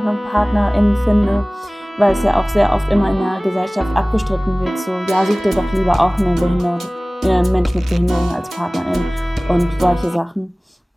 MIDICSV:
0, 0, Header, 1, 6, 480
1, 0, Start_track
1, 0, Key_signature, 1, "minor"
1, 0, Tempo, 857143
1, 928, Time_signature, 4, 2, 24, 8
1, 5690, End_track
2, 0, Start_track
2, 0, Title_t, "Clean electric guitar"
2, 0, Program_c, 0, 27
2, 205, Note_on_c, 0, 59, 84
2, 209, Note_on_c, 0, 63, 82
2, 211, Note_on_c, 0, 66, 91
2, 214, Note_on_c, 0, 71, 89
2, 273, Note_off_c, 0, 59, 0
2, 275, Note_off_c, 0, 63, 0
2, 276, Note_off_c, 0, 66, 0
2, 278, Note_off_c, 0, 71, 0
2, 683, Note_on_c, 0, 59, 90
2, 686, Note_on_c, 0, 63, 83
2, 689, Note_on_c, 0, 66, 89
2, 691, Note_on_c, 0, 71, 92
2, 752, Note_off_c, 0, 59, 0
2, 754, Note_off_c, 0, 63, 0
2, 755, Note_off_c, 0, 66, 0
2, 756, Note_off_c, 0, 71, 0
2, 1163, Note_on_c, 0, 59, 76
2, 1166, Note_on_c, 0, 64, 84
2, 1170, Note_on_c, 0, 67, 79
2, 1170, Note_on_c, 0, 71, 85
2, 1232, Note_off_c, 0, 59, 0
2, 1234, Note_off_c, 0, 64, 0
2, 1236, Note_off_c, 0, 67, 0
2, 1236, Note_off_c, 0, 71, 0
2, 1646, Note_on_c, 0, 59, 73
2, 1650, Note_on_c, 0, 64, 77
2, 1654, Note_on_c, 0, 67, 80
2, 1656, Note_on_c, 0, 71, 75
2, 1714, Note_off_c, 0, 59, 0
2, 1716, Note_off_c, 0, 64, 0
2, 1718, Note_off_c, 0, 67, 0
2, 1719, Note_off_c, 0, 71, 0
2, 1773, Note_on_c, 0, 71, 58
2, 1777, Note_on_c, 0, 67, 61
2, 1781, Note_on_c, 0, 59, 55
2, 1781, Note_on_c, 0, 64, 52
2, 1821, Note_off_c, 0, 71, 0
2, 1824, Note_off_c, 0, 67, 0
2, 1826, Note_off_c, 0, 59, 0
2, 1826, Note_off_c, 0, 64, 0
2, 2125, Note_on_c, 0, 60, 71
2, 2129, Note_on_c, 0, 64, 75
2, 2133, Note_on_c, 0, 69, 75
2, 2136, Note_on_c, 0, 72, 75
2, 2193, Note_off_c, 0, 60, 0
2, 2195, Note_off_c, 0, 64, 0
2, 2197, Note_off_c, 0, 69, 0
2, 2199, Note_off_c, 0, 72, 0
2, 2606, Note_on_c, 0, 60, 72
2, 2610, Note_on_c, 0, 64, 76
2, 2612, Note_on_c, 0, 69, 70
2, 2616, Note_on_c, 0, 72, 82
2, 2674, Note_off_c, 0, 60, 0
2, 2676, Note_off_c, 0, 64, 0
2, 2677, Note_off_c, 0, 69, 0
2, 2679, Note_off_c, 0, 72, 0
2, 3086, Note_on_c, 0, 59, 79
2, 3091, Note_on_c, 0, 64, 89
2, 3094, Note_on_c, 0, 67, 86
2, 3098, Note_on_c, 0, 71, 95
2, 3153, Note_off_c, 0, 59, 0
2, 3156, Note_off_c, 0, 64, 0
2, 3158, Note_off_c, 0, 67, 0
2, 3159, Note_off_c, 0, 71, 0
2, 3564, Note_on_c, 0, 59, 78
2, 3568, Note_on_c, 0, 64, 82
2, 3569, Note_on_c, 0, 67, 85
2, 3573, Note_on_c, 0, 71, 92
2, 3632, Note_off_c, 0, 59, 0
2, 3635, Note_off_c, 0, 64, 0
2, 3635, Note_off_c, 0, 67, 0
2, 3637, Note_off_c, 0, 71, 0
2, 4045, Note_on_c, 0, 59, 77
2, 4049, Note_on_c, 0, 63, 72
2, 4050, Note_on_c, 0, 66, 87
2, 4054, Note_on_c, 0, 71, 85
2, 4113, Note_off_c, 0, 59, 0
2, 4115, Note_off_c, 0, 63, 0
2, 4115, Note_off_c, 0, 66, 0
2, 4117, Note_off_c, 0, 71, 0
2, 4525, Note_on_c, 0, 59, 76
2, 4528, Note_on_c, 0, 63, 88
2, 4531, Note_on_c, 0, 66, 84
2, 4535, Note_on_c, 0, 71, 96
2, 4593, Note_off_c, 0, 59, 0
2, 4594, Note_off_c, 0, 63, 0
2, 4596, Note_off_c, 0, 66, 0
2, 4597, Note_off_c, 0, 71, 0
2, 5003, Note_on_c, 0, 59, 81
2, 5008, Note_on_c, 0, 64, 79
2, 5010, Note_on_c, 0, 67, 86
2, 5014, Note_on_c, 0, 71, 86
2, 5071, Note_off_c, 0, 59, 0
2, 5074, Note_off_c, 0, 64, 0
2, 5075, Note_off_c, 0, 67, 0
2, 5077, Note_off_c, 0, 71, 0
2, 5486, Note_on_c, 0, 59, 81
2, 5488, Note_on_c, 0, 64, 84
2, 5489, Note_on_c, 0, 67, 83
2, 5492, Note_on_c, 0, 71, 80
2, 5552, Note_off_c, 0, 59, 0
2, 5554, Note_off_c, 0, 64, 0
2, 5554, Note_off_c, 0, 67, 0
2, 5556, Note_off_c, 0, 71, 0
2, 5690, End_track
3, 0, Start_track
3, 0, Title_t, "Tenor saxophone"
3, 0, Program_c, 1, 66
3, 0, Note_on_c, 1, 59, 93
3, 698, Note_on_c, 1, 66, 100
3, 707, Note_off_c, 1, 59, 0
3, 942, Note_on_c, 1, 64, 97
3, 950, Note_off_c, 1, 66, 0
3, 1663, Note_on_c, 1, 67, 92
3, 1672, Note_off_c, 1, 64, 0
3, 1904, Note_on_c, 1, 69, 102
3, 1912, Note_off_c, 1, 67, 0
3, 2129, Note_off_c, 1, 69, 0
3, 2132, Note_on_c, 1, 66, 89
3, 2588, Note_off_c, 1, 66, 0
3, 2609, Note_on_c, 1, 64, 98
3, 3575, Note_on_c, 1, 60, 83
3, 3583, Note_off_c, 1, 64, 0
3, 3699, Note_on_c, 1, 59, 84
3, 3708, Note_off_c, 1, 60, 0
3, 4382, Note_off_c, 1, 59, 0
3, 4538, Note_on_c, 1, 66, 96
3, 4756, Note_off_c, 1, 66, 0
3, 4771, Note_on_c, 1, 64, 109
3, 5491, Note_on_c, 1, 59, 89
3, 5500, Note_off_c, 1, 64, 0
3, 5690, Note_off_c, 1, 59, 0
3, 5690, End_track
4, 0, Start_track
4, 0, Title_t, "Sub bass"
4, 0, Program_c, 2, 38
4, 204, Note_on_c, 2, 35, 84
4, 435, Note_off_c, 2, 35, 0
4, 446, Note_on_c, 2, 35, 91
4, 795, Note_off_c, 2, 35, 0
4, 1168, Note_on_c, 2, 28, 97
4, 1398, Note_off_c, 2, 28, 0
4, 1408, Note_on_c, 2, 30, 82
4, 1526, Note_off_c, 2, 30, 0
4, 1533, Note_on_c, 2, 31, 91
4, 1644, Note_off_c, 2, 31, 0
4, 1649, Note_on_c, 2, 31, 92
4, 1767, Note_off_c, 2, 31, 0
4, 2129, Note_on_c, 2, 33, 93
4, 2358, Note_off_c, 2, 33, 0
4, 2367, Note_on_c, 2, 30, 91
4, 2597, Note_off_c, 2, 30, 0
4, 3090, Note_on_c, 2, 28, 100
4, 3318, Note_off_c, 2, 28, 0
4, 3329, Note_on_c, 2, 31, 93
4, 3447, Note_off_c, 2, 31, 0
4, 3455, Note_on_c, 2, 30, 89
4, 3564, Note_off_c, 2, 30, 0
4, 3571, Note_on_c, 2, 31, 88
4, 3687, Note_off_c, 2, 31, 0
4, 4048, Note_on_c, 2, 35, 91
4, 4277, Note_off_c, 2, 35, 0
4, 4288, Note_on_c, 2, 35, 92
4, 4635, Note_off_c, 2, 35, 0
4, 5007, Note_on_c, 2, 28, 104
4, 5236, Note_off_c, 2, 28, 0
4, 5249, Note_on_c, 2, 30, 91
4, 5365, Note_off_c, 2, 30, 0
4, 5371, Note_on_c, 2, 31, 86
4, 5482, Note_off_c, 2, 31, 0
4, 5487, Note_on_c, 2, 31, 93
4, 5605, Note_off_c, 2, 31, 0
4, 5690, End_track
5, 0, Start_track
5, 0, Title_t, "Muted clean electric guitar strokes"
5, 328, Note_on_c, 9, 29, 40
5, 384, Note_off_c, 9, 29, 0
5, 2251, Note_on_c, 9, 29, 47
5, 2307, Note_off_c, 9, 29, 0
5, 5690, End_track
6, 0, Start_track
6, 0, Title_t, "Drums"
6, 2845, Note_on_c, 9, 49, 87
6, 2849, Note_on_c, 9, 69, 71
6, 2901, Note_off_c, 9, 49, 0
6, 2905, Note_off_c, 9, 69, 0
6, 2971, Note_on_c, 9, 37, 68
6, 2972, Note_on_c, 9, 42, 54
6, 3027, Note_off_c, 9, 37, 0
6, 3028, Note_off_c, 9, 42, 0
6, 3089, Note_on_c, 9, 42, 72
6, 3091, Note_on_c, 9, 69, 80
6, 3145, Note_off_c, 9, 42, 0
6, 3147, Note_off_c, 9, 69, 0
6, 3221, Note_on_c, 9, 69, 51
6, 3277, Note_off_c, 9, 69, 0
6, 3327, Note_on_c, 9, 42, 88
6, 3329, Note_on_c, 9, 36, 103
6, 3332, Note_on_c, 9, 37, 108
6, 3383, Note_off_c, 9, 42, 0
6, 3385, Note_off_c, 9, 36, 0
6, 3388, Note_off_c, 9, 37, 0
6, 3460, Note_on_c, 9, 69, 58
6, 3516, Note_off_c, 9, 69, 0
6, 3566, Note_on_c, 9, 42, 63
6, 3575, Note_on_c, 9, 69, 61
6, 3622, Note_off_c, 9, 42, 0
6, 3631, Note_off_c, 9, 69, 0
6, 3695, Note_on_c, 9, 42, 46
6, 3751, Note_off_c, 9, 42, 0
6, 3809, Note_on_c, 9, 42, 87
6, 3812, Note_on_c, 9, 69, 58
6, 3865, Note_off_c, 9, 42, 0
6, 3868, Note_off_c, 9, 69, 0
6, 4044, Note_on_c, 9, 42, 63
6, 4057, Note_on_c, 9, 69, 53
6, 4100, Note_off_c, 9, 42, 0
6, 4113, Note_off_c, 9, 69, 0
6, 4169, Note_on_c, 9, 69, 74
6, 4175, Note_on_c, 9, 42, 50
6, 4225, Note_off_c, 9, 69, 0
6, 4231, Note_off_c, 9, 42, 0
6, 4285, Note_on_c, 9, 37, 104
6, 4287, Note_on_c, 9, 36, 101
6, 4292, Note_on_c, 9, 42, 84
6, 4292, Note_on_c, 9, 74, 73
6, 4341, Note_off_c, 9, 37, 0
6, 4343, Note_off_c, 9, 36, 0
6, 4348, Note_off_c, 9, 42, 0
6, 4348, Note_off_c, 9, 74, 0
6, 4406, Note_on_c, 9, 42, 55
6, 4413, Note_on_c, 9, 69, 57
6, 4462, Note_off_c, 9, 42, 0
6, 4469, Note_off_c, 9, 69, 0
6, 4525, Note_on_c, 9, 69, 69
6, 4526, Note_on_c, 9, 46, 86
6, 4581, Note_off_c, 9, 69, 0
6, 4582, Note_off_c, 9, 46, 0
6, 4650, Note_on_c, 9, 42, 52
6, 4706, Note_off_c, 9, 42, 0
6, 4763, Note_on_c, 9, 69, 70
6, 4767, Note_on_c, 9, 42, 93
6, 4819, Note_off_c, 9, 69, 0
6, 4823, Note_off_c, 9, 42, 0
6, 4893, Note_on_c, 9, 37, 66
6, 4894, Note_on_c, 9, 42, 54
6, 4949, Note_off_c, 9, 37, 0
6, 4950, Note_off_c, 9, 42, 0
6, 5005, Note_on_c, 9, 69, 77
6, 5009, Note_on_c, 9, 42, 70
6, 5061, Note_off_c, 9, 69, 0
6, 5065, Note_off_c, 9, 42, 0
6, 5135, Note_on_c, 9, 69, 49
6, 5191, Note_off_c, 9, 69, 0
6, 5245, Note_on_c, 9, 42, 82
6, 5248, Note_on_c, 9, 36, 113
6, 5250, Note_on_c, 9, 37, 105
6, 5301, Note_off_c, 9, 42, 0
6, 5304, Note_off_c, 9, 36, 0
6, 5306, Note_off_c, 9, 37, 0
6, 5375, Note_on_c, 9, 69, 56
6, 5431, Note_off_c, 9, 69, 0
6, 5487, Note_on_c, 9, 42, 67
6, 5494, Note_on_c, 9, 69, 66
6, 5543, Note_off_c, 9, 42, 0
6, 5550, Note_off_c, 9, 69, 0
6, 5617, Note_on_c, 9, 42, 48
6, 5673, Note_off_c, 9, 42, 0
6, 5690, End_track
0, 0, End_of_file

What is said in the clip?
einen Partnerin finde, weil es ja auch sehr oft immer in der Gesellschaft abgestritten wird, so, ja, such dir doch lieber auch eine Behinderung, äh, Mensch mit Behinderung als Partnerin und solche Sachen.